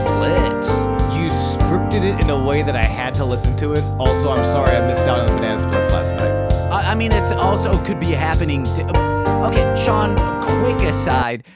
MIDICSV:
0, 0, Header, 1, 4, 480
1, 0, Start_track
1, 0, Key_signature, -2, "minor"
1, 0, Tempo, 612683
1, 1255, Time_signature, 4, 2, 24, 8
1, 8797, End_track
2, 0, Start_track
2, 0, Title_t, "Upright piano"
2, 0, Program_c, 0, 0
2, 0, Control_c, 0, 64, 127
2, 0, Note_on_c, 0, 55, 44
2, 0, Note_on_c, 0, 58, 53
2, 0, Note_on_c, 0, 62, 44
2, 0, Note_on_c, 0, 67, 75
2, 0, Note_on_c, 0, 70, 78
2, 0, Note_on_c, 0, 72, 89
2, 46, Note_off_c, 0, 70, 0
2, 46, Note_on_c, 0, 70, 81
2, 63, Note_off_c, 0, 62, 0
2, 63, Note_on_c, 0, 62, 62
2, 276, Note_off_c, 0, 70, 0
2, 283, Note_off_c, 0, 55, 0
2, 283, Note_off_c, 0, 62, 0
2, 288, Note_on_c, 0, 70, 81
2, 295, Note_on_c, 0, 55, 35
2, 298, Note_off_c, 0, 58, 0
2, 298, Note_on_c, 0, 58, 34
2, 302, Note_on_c, 0, 62, 65
2, 511, Note_off_c, 0, 55, 0
2, 513, Note_off_c, 0, 58, 0
2, 524, Note_off_c, 0, 62, 0
2, 530, Note_on_c, 0, 69, 82
2, 539, Note_off_c, 0, 70, 0
2, 546, Note_on_c, 0, 60, 66
2, 989, Note_off_c, 0, 60, 0
2, 1010, Note_off_c, 0, 67, 0
2, 1010, Note_on_c, 0, 67, 64
2, 1025, Note_on_c, 0, 58, 44
2, 1027, Note_off_c, 0, 69, 0
2, 1237, Note_off_c, 0, 67, 0
2, 1244, Note_off_c, 0, 58, 0
2, 1249, Note_on_c, 0, 67, 69
2, 1255, Note_on_c, 0, 55, 48
2, 1261, Note_on_c, 0, 58, 53
2, 1267, Note_on_c, 0, 62, 58
2, 1944, Note_off_c, 0, 55, 0
2, 1949, Note_off_c, 0, 62, 0
2, 2901, Note_off_c, 0, 67, 0
2, 2909, Note_off_c, 0, 58, 0
2, 3174, Note_on_c, 0, 69, 92
2, 3186, Control_c, 0, 64, 0
2, 3186, Note_on_c, 0, 60, 66
2, 3193, Note_off_c, 0, 72, 0
2, 3300, Control_c, 0, 64, 127
2, 3404, Note_off_c, 0, 60, 0
2, 3415, Note_on_c, 0, 74, 79
2, 3417, Note_on_c, 0, 53, 44
2, 3420, Note_on_c, 0, 57, 45
2, 3422, Note_off_c, 0, 69, 0
2, 3427, Note_on_c, 0, 60, 50
2, 3427, Note_on_c, 0, 65, 65
2, 3644, Note_off_c, 0, 65, 0
2, 3652, Note_on_c, 0, 72, 97
2, 3662, Note_off_c, 0, 74, 0
2, 3664, Note_on_c, 0, 65, 79
2, 3878, Note_off_c, 0, 72, 0
2, 3883, Note_off_c, 0, 65, 0
2, 3889, Note_on_c, 0, 72, 85
2, 3904, Note_on_c, 0, 63, 60
2, 4104, Note_off_c, 0, 53, 0
2, 4106, Note_off_c, 0, 57, 0
2, 4109, Note_off_c, 0, 60, 0
2, 4115, Note_off_c, 0, 72, 0
2, 4123, Note_off_c, 0, 63, 0
2, 4133, Note_on_c, 0, 69, 74
2, 4140, Note_on_c, 0, 53, 40
2, 4141, Note_on_c, 0, 57, 39
2, 4145, Note_on_c, 0, 60, 62
2, 4353, Note_off_c, 0, 53, 0
2, 4354, Note_off_c, 0, 57, 0
2, 4476, Note_off_c, 0, 60, 0
2, 4487, Note_on_c, 0, 72, 101
2, 4503, Note_on_c, 0, 63, 68
2, 4504, Note_off_c, 0, 69, 0
2, 4834, Note_off_c, 0, 63, 0
2, 4838, Note_off_c, 0, 72, 0
2, 4849, Note_on_c, 0, 72, 80
2, 4867, Note_on_c, 0, 63, 58
2, 5549, Note_off_c, 0, 63, 0
2, 5568, Note_on_c, 0, 70, 75
2, 5585, Note_on_c, 0, 65, 57
2, 5593, Note_off_c, 0, 72, 0
2, 5803, Note_off_c, 0, 65, 0
2, 5806, Note_on_c, 0, 69, 73
2, 5811, Note_on_c, 0, 53, 45
2, 5816, Note_on_c, 0, 57, 40
2, 5818, Note_off_c, 0, 70, 0
2, 5820, Note_on_c, 0, 60, 46
2, 6259, Note_off_c, 0, 69, 0
2, 6266, Note_off_c, 0, 60, 0
2, 6501, Note_off_c, 0, 53, 0
2, 6504, Note_off_c, 0, 57, 0
2, 7006, Note_on_c, 0, 70, 95
2, 7022, Note_on_c, 0, 62, 68
2, 7023, Control_c, 0, 64, 0
2, 7169, Control_c, 0, 64, 127
2, 7241, Note_off_c, 0, 62, 0
2, 7247, Note_on_c, 0, 67, 71
2, 7252, Note_on_c, 0, 55, 47
2, 7257, Note_off_c, 0, 70, 0
2, 7257, Note_on_c, 0, 58, 56
2, 7260, Note_on_c, 0, 62, 54
2, 7481, Note_off_c, 0, 58, 0
2, 7484, Note_on_c, 0, 72, 94
2, 7492, Note_off_c, 0, 67, 0
2, 7504, Note_on_c, 0, 67, 67
2, 7572, Note_off_c, 0, 55, 0
2, 7576, Note_off_c, 0, 62, 0
2, 7722, Note_off_c, 0, 67, 0
2, 7726, Note_on_c, 0, 70, 75
2, 7736, Note_off_c, 0, 72, 0
2, 7743, Note_on_c, 0, 62, 54
2, 7955, Note_off_c, 0, 70, 0
2, 7962, Note_off_c, 0, 62, 0
2, 7967, Note_on_c, 0, 70, 81
2, 7985, Note_on_c, 0, 62, 60
2, 8202, Note_off_c, 0, 62, 0
2, 8206, Note_on_c, 0, 69, 93
2, 8217, Note_off_c, 0, 70, 0
2, 8221, Note_on_c, 0, 60, 70
2, 8665, Note_off_c, 0, 60, 0
2, 8684, Note_on_c, 0, 67, 64
2, 8698, Note_on_c, 0, 58, 47
2, 8704, Note_off_c, 0, 69, 0
2, 8739, Note_off_c, 0, 67, 0
2, 8751, Note_off_c, 0, 58, 0
2, 8797, End_track
3, 0, Start_track
3, 0, Title_t, "Picked electric bass"
3, 0, Program_c, 1, 34
3, 55, Note_on_c, 1, 31, 73
3, 351, Note_off_c, 1, 31, 0
3, 535, Note_on_c, 1, 31, 80
3, 732, Note_off_c, 1, 31, 0
3, 778, Note_on_c, 1, 31, 66
3, 974, Note_off_c, 1, 31, 0
3, 1020, Note_on_c, 1, 29, 65
3, 1215, Note_off_c, 1, 29, 0
3, 1258, Note_on_c, 1, 31, 90
3, 1454, Note_off_c, 1, 31, 0
3, 1501, Note_on_c, 1, 31, 78
3, 1695, Note_off_c, 1, 31, 0
3, 1740, Note_on_c, 1, 31, 89
3, 1935, Note_off_c, 1, 31, 0
3, 1978, Note_on_c, 1, 31, 84
3, 2272, Note_off_c, 1, 31, 0
3, 2460, Note_on_c, 1, 31, 82
3, 2654, Note_off_c, 1, 31, 0
3, 2698, Note_on_c, 1, 31, 77
3, 2894, Note_off_c, 1, 31, 0
3, 2937, Note_on_c, 1, 31, 78
3, 3133, Note_off_c, 1, 31, 0
3, 3178, Note_on_c, 1, 29, 99
3, 3373, Note_off_c, 1, 29, 0
3, 3418, Note_on_c, 1, 29, 74
3, 3613, Note_off_c, 1, 29, 0
3, 3657, Note_on_c, 1, 29, 90
3, 3853, Note_off_c, 1, 29, 0
3, 3897, Note_on_c, 1, 29, 87
3, 4191, Note_off_c, 1, 29, 0
3, 4374, Note_on_c, 1, 29, 70
3, 4571, Note_off_c, 1, 29, 0
3, 4616, Note_on_c, 1, 29, 79
3, 4812, Note_off_c, 1, 29, 0
3, 4854, Note_on_c, 1, 31, 86
3, 5051, Note_off_c, 1, 31, 0
3, 5095, Note_on_c, 1, 29, 96
3, 5291, Note_off_c, 1, 29, 0
3, 5334, Note_on_c, 1, 29, 80
3, 5531, Note_off_c, 1, 29, 0
3, 5576, Note_on_c, 1, 29, 89
3, 5772, Note_off_c, 1, 29, 0
3, 5815, Note_on_c, 1, 29, 77
3, 6110, Note_off_c, 1, 29, 0
3, 6294, Note_on_c, 1, 29, 73
3, 6491, Note_off_c, 1, 29, 0
3, 6534, Note_on_c, 1, 29, 75
3, 6731, Note_off_c, 1, 29, 0
3, 6776, Note_on_c, 1, 29, 72
3, 6972, Note_off_c, 1, 29, 0
3, 7015, Note_on_c, 1, 31, 83
3, 7211, Note_off_c, 1, 31, 0
3, 7258, Note_on_c, 1, 31, 69
3, 7453, Note_off_c, 1, 31, 0
3, 7495, Note_on_c, 1, 31, 82
3, 7691, Note_off_c, 1, 31, 0
3, 7735, Note_on_c, 1, 31, 84
3, 8029, Note_off_c, 1, 31, 0
3, 8214, Note_on_c, 1, 31, 79
3, 8411, Note_off_c, 1, 31, 0
3, 8454, Note_on_c, 1, 31, 69
3, 8650, Note_off_c, 1, 31, 0
3, 8692, Note_on_c, 1, 29, 69
3, 8797, Note_off_c, 1, 29, 0
3, 8797, End_track
4, 0, Start_track
4, 0, Title_t, "Drums"
4, 54, Note_on_c, 9, 42, 56
4, 132, Note_off_c, 9, 42, 0
4, 177, Note_on_c, 9, 42, 36
4, 256, Note_off_c, 9, 42, 0
4, 296, Note_on_c, 9, 42, 75
4, 297, Note_on_c, 9, 36, 85
4, 374, Note_off_c, 9, 42, 0
4, 375, Note_off_c, 9, 36, 0
4, 539, Note_on_c, 9, 42, 51
4, 617, Note_off_c, 9, 42, 0
4, 774, Note_on_c, 9, 42, 69
4, 778, Note_on_c, 9, 36, 69
4, 852, Note_off_c, 9, 42, 0
4, 856, Note_off_c, 9, 36, 0
4, 1017, Note_on_c, 9, 42, 62
4, 1096, Note_off_c, 9, 42, 0
4, 1257, Note_on_c, 9, 36, 87
4, 1257, Note_on_c, 9, 42, 85
4, 1335, Note_off_c, 9, 36, 0
4, 1335, Note_off_c, 9, 42, 0
4, 1495, Note_on_c, 9, 42, 67
4, 1573, Note_off_c, 9, 42, 0
4, 1738, Note_on_c, 9, 36, 91
4, 1740, Note_on_c, 9, 42, 80
4, 1817, Note_off_c, 9, 36, 0
4, 1818, Note_off_c, 9, 42, 0
4, 1977, Note_on_c, 9, 42, 58
4, 2055, Note_off_c, 9, 42, 0
4, 2099, Note_on_c, 9, 42, 42
4, 2178, Note_off_c, 9, 42, 0
4, 2218, Note_on_c, 9, 36, 105
4, 2218, Note_on_c, 9, 42, 79
4, 2296, Note_off_c, 9, 42, 0
4, 2297, Note_off_c, 9, 36, 0
4, 2460, Note_on_c, 9, 42, 58
4, 2538, Note_off_c, 9, 42, 0
4, 2579, Note_on_c, 9, 42, 39
4, 2657, Note_off_c, 9, 42, 0
4, 2694, Note_on_c, 9, 42, 67
4, 2698, Note_on_c, 9, 36, 76
4, 2772, Note_off_c, 9, 42, 0
4, 2776, Note_off_c, 9, 36, 0
4, 2939, Note_on_c, 9, 42, 57
4, 3017, Note_off_c, 9, 42, 0
4, 3177, Note_on_c, 9, 36, 92
4, 3178, Note_on_c, 9, 42, 85
4, 3256, Note_off_c, 9, 36, 0
4, 3257, Note_off_c, 9, 42, 0
4, 3414, Note_on_c, 9, 42, 68
4, 3493, Note_off_c, 9, 42, 0
4, 3657, Note_on_c, 9, 36, 94
4, 3659, Note_on_c, 9, 42, 73
4, 3736, Note_off_c, 9, 36, 0
4, 3737, Note_off_c, 9, 42, 0
4, 3893, Note_on_c, 9, 42, 59
4, 3971, Note_off_c, 9, 42, 0
4, 4134, Note_on_c, 9, 42, 75
4, 4136, Note_on_c, 9, 36, 99
4, 4213, Note_off_c, 9, 42, 0
4, 4214, Note_off_c, 9, 36, 0
4, 4375, Note_on_c, 9, 42, 56
4, 4453, Note_off_c, 9, 42, 0
4, 4612, Note_on_c, 9, 42, 68
4, 4616, Note_on_c, 9, 36, 80
4, 4690, Note_off_c, 9, 42, 0
4, 4694, Note_off_c, 9, 36, 0
4, 4856, Note_on_c, 9, 42, 60
4, 4934, Note_off_c, 9, 42, 0
4, 5095, Note_on_c, 9, 36, 101
4, 5095, Note_on_c, 9, 42, 96
4, 5173, Note_off_c, 9, 36, 0
4, 5173, Note_off_c, 9, 42, 0
4, 5331, Note_on_c, 9, 42, 70
4, 5409, Note_off_c, 9, 42, 0
4, 5576, Note_on_c, 9, 36, 102
4, 5577, Note_on_c, 9, 42, 83
4, 5654, Note_off_c, 9, 36, 0
4, 5656, Note_off_c, 9, 42, 0
4, 5812, Note_on_c, 9, 42, 59
4, 5890, Note_off_c, 9, 42, 0
4, 6055, Note_on_c, 9, 36, 89
4, 6055, Note_on_c, 9, 42, 71
4, 6133, Note_off_c, 9, 42, 0
4, 6134, Note_off_c, 9, 36, 0
4, 6296, Note_on_c, 9, 42, 60
4, 6374, Note_off_c, 9, 42, 0
4, 6530, Note_on_c, 9, 42, 70
4, 6535, Note_on_c, 9, 36, 75
4, 6608, Note_off_c, 9, 42, 0
4, 6613, Note_off_c, 9, 36, 0
4, 6774, Note_on_c, 9, 42, 62
4, 6852, Note_off_c, 9, 42, 0
4, 7013, Note_on_c, 9, 36, 98
4, 7014, Note_on_c, 9, 42, 87
4, 7092, Note_off_c, 9, 36, 0
4, 7092, Note_off_c, 9, 42, 0
4, 7250, Note_on_c, 9, 42, 68
4, 7328, Note_off_c, 9, 42, 0
4, 7495, Note_on_c, 9, 36, 100
4, 7497, Note_on_c, 9, 42, 76
4, 7573, Note_off_c, 9, 36, 0
4, 7575, Note_off_c, 9, 42, 0
4, 7731, Note_on_c, 9, 42, 52
4, 7810, Note_off_c, 9, 42, 0
4, 7974, Note_on_c, 9, 36, 94
4, 7974, Note_on_c, 9, 42, 76
4, 8052, Note_off_c, 9, 36, 0
4, 8053, Note_off_c, 9, 42, 0
4, 8215, Note_on_c, 9, 42, 57
4, 8293, Note_off_c, 9, 42, 0
4, 8335, Note_on_c, 9, 42, 38
4, 8413, Note_off_c, 9, 42, 0
4, 8452, Note_on_c, 9, 42, 75
4, 8454, Note_on_c, 9, 36, 67
4, 8530, Note_off_c, 9, 42, 0
4, 8533, Note_off_c, 9, 36, 0
4, 8695, Note_on_c, 9, 42, 62
4, 8773, Note_off_c, 9, 42, 0
4, 8797, End_track
0, 0, End_of_file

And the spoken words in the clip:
Splits. You scripted it in a way that I had to listen to it. Also, I'm sorry I missed out on the banana splits last night. I I mean, it's also could be happening. To, okay, Sean. Quick aside: